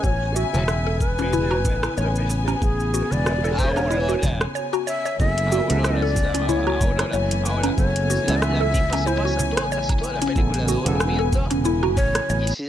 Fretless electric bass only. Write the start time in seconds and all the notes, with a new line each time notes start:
0.04 A1
0.54 E1
1.65 A1
1.98 A1
2.62 A1
3.12 E1
4.23 E1
5.20 F#1
5.70 C#2
6.81 F#1
7.14 F#1
7.78 F#1
8.28 C#2
9.57 A1
10.36 A1
10.86 E1
11.97 A1
12.30 A1